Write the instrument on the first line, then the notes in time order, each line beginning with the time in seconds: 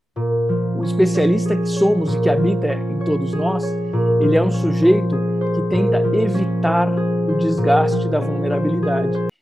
harp
0.16 A#2
0.49 F3
0.83 C#4
1.15 C#5
1.45 G#4
1.76 C#5
2.07 A#2
2.37 F3
2.69 C#4
3.01 C#5
3.33 G#4
3.63 C#5
3.93 A#2
4.22 F3
4.54 C#4
4.82 C5
5.12 G#4
5.41 C5
5.73 A#2
6.04 F3
6.34 C#4
6.64 C5
6.97 G#4
7.29 C5
7.57 A#2
7.91 F3
8.21 C#4
8.51 C5
8.82 G#4
9.15 C5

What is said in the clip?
O especialista que somos e que habita em todos nós, ele é um sujeito que tenta evitar o desgaste da vulnerabilidade,